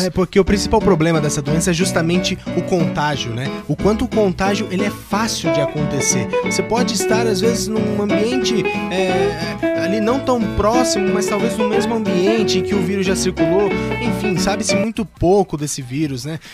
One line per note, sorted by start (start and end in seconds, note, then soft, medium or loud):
0.47 1.01 D2 medium
0.47 0.68 D3 medium
0.47 0.68 F#3 medium
0.47 0.68 A3 medium
0.47 0.68 D4 medium
0.47 0.68 F#4 medium
0.80 0.91 D3 medium
0.80 0.92 F#3 medium
0.80 0.92 A3 medium
0.80 0.92 D4 medium
0.80 0.92 F#4 medium
1.13 1.42 D2 medium
1.13 1.34 D3 soft
1.13 1.34 F#3 medium
1.13 1.35 A3 medium
1.13 1.35 D4 medium
1.13 1.35 F#4 medium
1.47 1.75 C#2 medium
1.47 1.58 D3 medium
1.47 1.58 F#3 medium
1.47 1.58 A3 medium
1.47 1.58 D4 medium
1.47 1.58 F#4 medium
1.80 2.33 B1 medium
1.80 2.01 B2 medium
1.80 2.01 F#3 soft
1.80 2.01 B3 medium
1.80 2.01 D4 medium
1.80 2.01 F#4 medium
1.80 2.02 C#5 medium
2.13 2.24 B2 medium
2.13 2.24 F#3 medium
2.13 2.24 B3 medium
2.13 2.25 D4 medium
2.13 2.25 F#4 medium
2.13 2.25 C#5 medium
2.46 3.00 F#1 medium
2.46 2.67 B2 medium
2.46 2.67 F#3 medium
2.46 2.67 B3 medium
2.46 2.68 D4 medium
2.46 2.67 F#4 medium
2.46 2.68 C#5 medium
2.79 2.91 B2 medium
2.79 2.91 F#3 medium
2.79 2.91 B3 medium
2.79 2.91 D4 medium
2.79 2.91 F#4 medium
2.79 2.91 C#5 medium
3.12 3.39 E2 medium
3.12 3.33 E3 medium
3.12 3.33 G#3 medium
3.12 3.33 B3 medium
3.12 3.34 E4 medium
3.12 3.34 G#4 medium
3.45 3.74 D2 medium
3.45 3.57 E3 medium
3.45 3.56 G#3 medium
3.45 3.57 B3 medium
3.45 3.57 E4 medium
3.45 3.57 G#4 medium
3.78 4.07 C#2 medium
3.78 4.00 E3 soft
3.78 4.00 G#3 medium
3.78 4.00 B3 medium
3.78 4.00 E4 medium
3.78 4.00 G#4 medium
4.12 4.40 B1 medium
4.12 4.23 E3 medium
4.12 4.23 G#3 medium
4.12 4.23 B3 medium
4.12 4.23 E4 medium
4.12 4.24 G#4 medium
4.45 4.98 A1 medium
4.45 4.66 A3 medium
4.45 4.66 C#4 medium
4.45 4.66 E4 medium
4.45 4.66 B4 medium
4.78 4.89 A3 medium
4.78 4.90 C#4 medium
4.78 4.90 E4 medium
4.78 4.90 B4 medium
5.11 5.64 E1 medium
5.11 5.32 A3 medium
5.11 5.32 C#4 medium
5.11 5.32 E4 medium
5.11 5.33 B4 medium
5.44 5.55 A3 medium
5.44 5.56 C#4 medium
5.44 5.56 E4 medium
5.44 5.65 E4 medium
5.44 5.56 B4 medium
5.68 6.00 F#4 medium
5.77 6.30 D2 medium
5.77 5.98 D3 medium
5.77 5.98 F#3 medium
5.77 5.98 A3 medium
5.77 5.98 D4 medium
5.77 5.98 F#4 medium
6.00 6.33 A4 loud
6.10 6.21 D3 medium
6.10 6.21 F#3 medium
6.10 6.22 A3 medium
6.10 6.22 D4 medium
6.10 6.22 F#4 medium
6.33 6.38 B4 medium
6.42 6.96 A1 medium
6.42 6.64 D3 medium
6.42 6.64 F#3 medium
6.42 6.64 A3 medium
6.42 6.64 D4 medium
6.42 6.64 F#4 medium
6.42 7.00 A4 medium
6.76 6.88 D3 medium
6.76 6.88 F#3 medium
6.76 6.88 A3 medium
6.76 6.88 D4 medium
6.76 6.88 F#4 medium
7.00 7.94 F#4 medium
7.09 7.63 B1 medium
7.09 7.30 B2 medium
7.09 7.30 F#3 medium
7.09 7.30 B3 medium
7.09 7.30 D4 medium
7.09 7.31 F#4 medium
7.09 7.31 C#5 medium
7.43 7.54 B2 medium
7.43 7.54 F#3 medium
7.43 7.54 B3 medium
7.43 7.54 D4 medium
7.43 7.54 F#4 medium
7.43 7.54 C#5 medium
7.76 8.29 F#1 medium
7.76 7.97 B2 medium
7.76 7.97 F#3 medium
7.76 7.97 B3 medium
7.76 7.97 D4 medium
7.76 7.97 F#4 medium
7.76 7.97 C#5 medium
8.09 8.20 B2 medium
8.09 8.20 F#3 medium
8.09 8.20 B3 medium
8.09 8.20 D4 medium
8.09 8.16 E4 medium
8.09 8.21 F#4 medium
8.09 8.20 C#5 medium
8.32 8.61 F#4 medium
8.41 8.95 E2 medium
8.41 8.62 E3 medium
8.41 8.62 G#3 medium
8.41 8.63 B3 medium
8.41 8.63 E4 medium
8.41 8.63 G#4 medium
8.65 8.98 G#4 loud
8.74 8.86 E3 medium
8.74 8.86 G#3 medium
8.74 8.86 B3 medium
8.74 8.86 E4 medium
8.74 8.86 G#4 medium
8.98 9.10 F#4 medium
9.07 9.61 B1 medium
9.07 9.29 E3 medium
9.07 9.29 G#3 medium
9.07 9.29 B3 medium
9.07 9.29 E4 medium
9.07 9.26 G4 loud
9.07 9.29 G#4 medium
9.26 9.64 G#4 loud
9.41 9.52 E3 medium
9.41 9.52 G#3 medium
9.41 9.53 B3 medium
9.41 9.53 E4 medium
9.41 9.53 G#4 medium
9.63 10.57 E4 medium
9.74 10.01 A1 medium
9.74 9.95 A3 medium
9.74 9.96 C#4 medium
9.74 9.96 E4 medium
9.74 9.96 B4 medium
10.07 10.36 A1 medium
10.07 10.19 A3 medium
10.07 10.19 C#4 medium
10.07 10.19 E4 medium
10.07 10.19 B4 medium
10.40 10.69 B1 medium
10.40 10.61 A3 medium
10.40 10.62 C#4 medium
10.40 10.62 E4 medium
10.40 10.62 B4 medium
10.73 11.02 C#2 medium
10.73 10.84 A3 medium
10.73 10.85 C#4 medium
10.73 10.85 E4 medium
10.73 10.93 E4 medium
10.73 10.85 B4 medium
10.96 11.26 F#4 medium
11.07 11.60 D2 medium
11.07 11.28 D3 medium
11.07 11.28 F#3 medium
11.07 11.28 A3 medium
11.07 11.28 D4 medium
11.07 11.28 F#4 medium
11.07 11.28 B4 medium
11.28 11.59 A4 medium
11.39 11.51 D3 medium
11.39 11.51 F#3 medium
11.39 11.51 A3 medium
11.39 11.51 D4 medium
11.39 11.51 F#4 medium
11.39 11.51 B4 medium
11.60 11.65 B4 medium
11.72 12.26 A1 medium
11.72 11.93 D3 medium
11.72 11.94 F#3 medium
11.72 11.94 A3 medium
11.72 11.94 D4 medium
11.72 11.94 F#4 medium
11.72 12.17 A4 medium
11.72 11.94 B4 medium
12.05 12.17 D3 medium
12.05 12.17 F#3 medium
12.05 12.17 A3 medium
12.05 12.17 D4 medium
12.05 12.17 F#4 medium
12.05 12.17 B4 medium
12.17 12.28 G4 medium
12.27 13.22 F#4 medium
12.37 12.92 F#2 medium
12.37 12.59 C#3 medium
12.37 12.59 E3 medium
12.37 12.59 A#3 medium
12.37 12.59 C#4 medium
12.37 12.60 F#4 medium
12.71 12.83 C#3 medium
12.71 12.83 E3 medium
12.71 12.83 A#3 medium
12.71 12.83 C#4 medium
12.71 12.83 F#4 medium
13.04 13.58 C#2 medium
13.04 13.26 C#3 medium
13.04 13.26 E3 medium
13.04 13.26 A#3 medium
13.04 13.26 C#4 medium
13.04 13.26 F#4 medium
13.37 13.49 C#3 medium
13.37 13.49 E3 medium
13.37 13.49 A#3 medium
13.37 13.49 C#4 medium
13.37 13.59 E4 medium
13.37 13.49 F#4 medium
13.59 13.65 F#4 medium
13.66 13.70 F#4 medium
13.70 14.24 B1 loud
13.70 13.92 B2 medium
13.70 13.92 F#3 medium
13.70 13.92 A3 medium
13.70 13.92 D4 medium
13.70 13.92 F#4 medium
13.70 13.90 A4 loud
13.91 14.26 A4 loud
14.04 14.15 B2 medium
14.04 14.16 F#3 medium
14.04 14.16 A3 medium
14.04 14.16 D4 medium
14.04 14.16 F#4 medium
14.24 14.29 F#4 medium
14.36 14.84 F#2 medium
14.36 14.57 B2 medium
14.36 14.58 F#3 medium
14.36 14.58 A3 medium
14.36 14.58 D4 medium
14.36 14.58 F#4 medium
14.36 14.71 A4 loud
14.69 14.81 B2 medium
14.69 14.81 F#3 medium
14.69 14.81 A3 medium
14.69 14.82 D4 medium
14.69 14.82 F#4 medium
14.69 14.84 D5 loud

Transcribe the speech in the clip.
É, porque o principal problema dessa doença é justamente o contágio, né? O quanto o contágio ele é fácil de acontecer. Você pode estar, às vezes, num ambiente é, ali não tão próximo, mas talvez no mesmo ambiente que o vírus já circulou. Enfim, sabe-se muito pouco desse vírus, né?